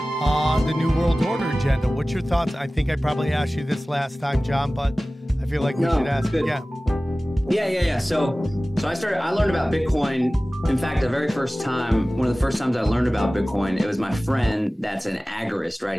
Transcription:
Already playing: C3 A3 B3 G4 A4 C6
0.13 muted conga
0.25 muted fingered electric bass stroke, kick, closed hi-hat, high conga, low conga
0.45 B1
0.55 C3 A3 B3 D#4, kick, closed hi-hat, muted conga, high conga
0.65 E4
0.89 C2 B3 G4, kick, closed hi-hat
1.08 kick, high conga
1.20 C4 A4 B4 B5, snare, closed hi-hat, muted conga
1.39 B3 G4, muted conga, high conga
1.52 G1, closed hi-hat, low conga
1.70 kick
1.82 A1 B2 A3 B3 G4, kick, closed hi-hat
1.89 C3
2.14 closed hi-hat
2.33 kick, closed hi-hat
2.47 snare, closed hi-hat
2.77 C2, kick, closed hi-hat
2.97 closed hi-hat
3.07 C3 A3 B3 G4, muted fingered electric bass stroke, snare, closed hi-hat
3.27 E2, closed hi-hat
3.40 closed hi-hat
3.58 closed hi-hat
3.71 snare, closed hi-hat
3.88 closed hi-hat
4.02 closed hi-hat
4.21 closed hi-hat
4.33 A1 C3 A3 B3, kick, closed hi-hat
4.37 A4
4.65 closed hi-hat
4.84 kick, closed hi-hat
4.98 snare, closed hi-hat
5.28 C2, kick, closed hi-hat
5.48 closed hi-hat
5.60 C3 A3 B3 F#4, snare, closed hi-hat
5.70 G4
5.92 muted fingered electric bass stroke, kick, closed hi-hat
6.11 A1 G6, closed hi-hat
6.22 E6, snare, closed hi-hat
6.42 C6
6.54 B5, closed hi-hat
6.71 A5, closed hi-hat
6.86 E1 E3 B3 D4 G4, kick, closed hi-hat
7.19 closed hi-hat
7.37 kick, closed hi-hat
7.50 snare, closed hi-hat
7.80 G1, kick, closed hi-hat
8.00 closed hi-hat
8.12 E3 B3 D4 G4, closed hi-hat
8.44 G1, closed hi-hat
8.64 closed hi-hat
8.77 snare, closed hi-hat
8.94 closed hi-hat
9.08 closed hi-hat
9.27 closed hi-hat
9.38 E1 E3 B3 D4 F#4, kick, closed hi-hat
9.49 G4
9.71 closed hi-hat
9.89 kick, closed hi-hat
10.03 snare, closed hi-hat
10.21 G5
10.34 G1 B5, kick, closed hi-hat
10.52 D6, closed hi-hat
10.64 E3 B3 D4 G4 E6, kick, closed hi-hat
10.83 D6, closed hi-hat
10.97 kick, closed hi-hat
11.15 closed hi-hat
11.28 G4 B4, snare, closed hi-hat
11.46 A4
11.60 E4 G4, closed hi-hat
11.79 E4, closed hi-hat
11.90 A1 G3 B3 C4 A4, kick, closed hi-hat, muted conga, low conga
12.09 closed hi-hat, muted conga
12.23 closed hi-hat, high conga
12.41 kick, closed hi-hat
12.54 snare, closed hi-hat, muted conga
12.73 closed hi-hat, muted conga
12.85 C2, kick, closed hi-hat, high conga, low conga
13.05 closed hi-hat
13.16 G3 B3 C4 A4, snare, closed hi-hat, high conga
13.36 muted conga
13.48 closed hi-hat
13.66 closed hi-hat, high conga
13.79 snare, closed hi-hat, muted conga
13.98 high conga
14.11 A1, closed hi-hat, low conga
14.30 A2, closed hi-hat
14.42 A1 G3 B3 C4 A4, kick, closed hi-hat, muted conga, low conga

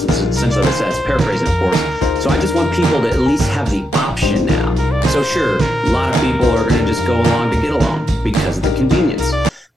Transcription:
0.08 A#1 D#4 F4 G#4 A#4, kick, snare, closed hi-hat, tambourine
0.36 C2 A#4, closed hi-hat, tambourine
0.51 D5
0.63 A#3 D#4 G#4 C5, snare, clap, closed hi-hat, tambourine
0.91 A#1, closed hi-hat
1.05 A#1
1.19 A#2 A#4, kick, snare, closed hi-hat, tambourine
1.32 closed hi-hat
1.46 F2, kick, closed hi-hat, tambourine
1.73 D2 A#3 D#4 G#4, snare, clap, closed hi-hat, tambourine
2.01 D2 D#4 F4 G#4 C5, kick, closed hi-hat, tambourine
2.16 closed hi-hat
2.28 D#2 D4 D#4 G4 A#4, kick, snare, closed hi-hat, tambourine
2.56 F2, closed hi-hat, tambourine
2.83 A#3 D4 G4, snare, clap, closed hi-hat, tambourine
3.11 D#2 A#5, kick, closed hi-hat
3.25 D#2 G#5
3.39 G2 G5, kick, snare, closed hi-hat, tambourine
3.53 closed hi-hat
3.66 muted upright bass stroke, kick, closed hi-hat, tambourine
3.80 D2
3.93 A#3 D4 G4 F5, snare, clap, closed hi-hat, tambourine
4.09 A#1
4.20 G#1 D4 D#4 G4 C5, kick, closed hi-hat, tambourine
4.35 A1, closed hi-hat
4.48 A#1 D#4 F4 G#4 A#4, kick, snare, closed hi-hat, tambourine
4.76 C2 A#4, closed hi-hat, tambourine
4.92 D5
5.03 A#3 D#4 G#4 C5, snare, clap, closed hi-hat, tambourine
5.31 A#1, closed hi-hat
5.45 A#1
5.59 A#2 A#4, kick, snare, closed hi-hat
5.85 F2, kick, closed hi-hat, tambourine
6.02 snare
6.14 D2 A#3 D#4 G#4 A#4, snare, clap, closed hi-hat, tambourine
6.41 D2 D#4 F4 G#4 C5, kick, closed hi-hat, tambourine
6.56 closed hi-hat
6.69 D#2 D4 D#4 G4 A#4, kick, snare, closed hi-hat, tambourine
6.97 F2, closed hi-hat, tambourine
7.24 A#3 D4 G4, snare, clap, closed hi-hat, tambourine
7.52 D#2, closed hi-hat, tambourine
7.67 D#2
7.80 D#3, kick, snare, closed hi-hat, tambourine
8.07 A#1, kick, closed hi-hat, tambourine
8.35 G1 A#3 D4 G4, snare, clap, closed hi-hat, tambourine
8.63 A1 D4 D#4 G4 A#4, kick, closed hi-hat, tambourine
8.89 A#1 D#4 F4 G#4 A#4, kick, snare, closed hi-hat, tambourine
9.18 C2 A#4, closed hi-hat, tambourine
9.33 D5
9.45 A#3, clap, closed hi-hat, tambourine

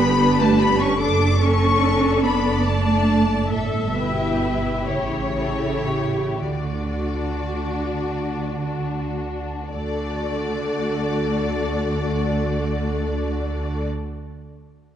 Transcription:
Already playing: G1 B3 D4 G4 B4 B5
0.17 D4 B4
0.39 A3 A5
0.58 B3 B5
0.79 C#4 C#6
1.00 F#1 D4 A4 D6
1.41 C#4 D4 A4 C#6
2.23 F#1 B3 D5 B5
2.66 A3 D4 A4 A5
3.51 G1 A2 A4 E5
3.94 B2 E4 G4 B4
4.86 A1 C#3 E4 G4 C#5
5.36 E4 G4 A4
5.89 G4
6.40 D2 D3 F#4 D5
6.94 D4 F#4
8.03 D2
8.61 D4 F#4
9.73 D2 D3 A3 F#4 A4 D5

